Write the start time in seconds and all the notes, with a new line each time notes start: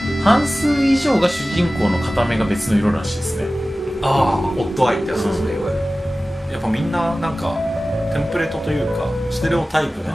Already playing: E5
0.01 F1 A3 C4
0.06 D4 G4
0.65 F5
1.19 E5
1.52 E1 G3 B3
1.56 D4 F#4
1.76 E2
1.93 E1
2.13 F#1
2.30 G1
2.67 F#1
3.05 E1 B4
3.25 A4
3.42 G4
3.79 F#4
4.01 muted fingered electric bass stroke
4.16 G1 F#3 G3 C#4 E4
4.37 F#4
4.92 G4
5.12 A4
5.50 B4
5.67 F#1 C#5
6.05 F#1
6.79 E3 A3 C#4
7.56 E5
7.76 D5, muted fingered electric bass stroke
7.93 A1 C#5
8.30 B4
8.67 A1 A4
8.80 C#5
8.88 B4
9.05 B1
9.41 C#3 D3 A3 C#5